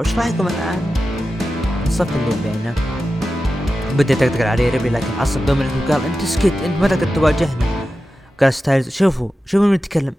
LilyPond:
<<
  \new Staff \with { instrumentName = "Tonewheel organ" } { \time 4/4 \key a \minor \tempo 4 = 133 <e' a' c''>1~ | <e' a' c''>1 | <e' a' c''>1 | <c' g' c''>4 <b e' b'>4 <d' g' d''>4 <e' a' c''>4 |
<e' a' c''>8 r2. r8 | }
  \new Staff \with { instrumentName = "Overdriven electric guitar" } { \clef bass \time 4/4 \key a \minor <a, e a>8 <a, e>8 <e b e'>8 <a, e>8 <a, e a>8 <a, e>8 <e b e'>8 <g, d g>8 | <a, e>8 <d a d'>8 <a, e>8 r8 <c g c'>8 <a, e>8 <e b e'>8 <g, d g>8 | <a, e a>8 <a, e>8 <e b e'>8 <a, e>8 <a, e a>8 <a, e>8 <e b e'>8 <g, d g>8 | <c g c'>4 <e b e'>4 <g d' g'>4 <c g c'>8 <a, e a>8 |
<a, a c' e' a'>16 r8 <a, a c' e' a'>8 r2 r8. | }
  \new Staff \with { instrumentName = "Overdriven electric guitar" } { \clef bass \time 4/4 \key a \minor <a, e a>8 <a, e>8 <e b e'>8 <a, e>8 <a, e a>8 <a, e>8 <e b e'>8 <g, d g>8 | <a, e>8 <d a d'>8 <a, e>8 r8 <c g c'>8 <a, e>8 <e b e'>8 <g, d g>8 | <a, e a>8 <a, e>8 <e b e'>8 <a, e>8 <a, e a>8 <a, e>8 <e b e'>8 <g, d g>8 | <c g c'>4 <e b e'>4 <g d' g'>4 <c g c'>8 <a, e a>8 |
<a, e a c' e'>16 r8 <a, e a c' e'>8 r2 r8. | }
  \new Staff \with { instrumentName = "Picked electric bass" } { \clef bass \time 4/4 \key a \minor a,,8 a,,8 e,8 a,,8 a,,8 a,,8 e,8 g,,8 | a,,8 d,8 a,,8 r8 c,8 a,,8 e,8 g,,8 | a,,8 a,,8 e,8 a,,8 a,,8 a,,8 e,8 g,,8 | c,4 e,4 g,4 c,8 a,,8 |
a,,16 r8 a,,8 r2 r8. | }
  \new DrumStaff \with { instrumentName = "Drums" } \drummode { \time 4/4 <bd cymr>8 cymr8 <cymr sn>8 cymr8 <bd cymr>8 cymr8 <cymr sn>8 <bd cymr>8 | <bd cymr>8 cymr8 <cymr sn>8 cymr8 <bd cymr>8 cymr8 <cymr sn>8 <bd cymr>8 | <bd cymr>8 cymr8 <cymr sn>8 cymr8 <bd cymr>8 cymr8 <cymr sn>8 <bd cymr>8 | <bd cymr>8 cymr8 <cymr sn>8 cymr8 <bd cymr>8 cymr8 sn16 tommh16 toml16 tomfh16 |
<bd sn>8. <cymc bd>16 r4 r4 r4 | }
>>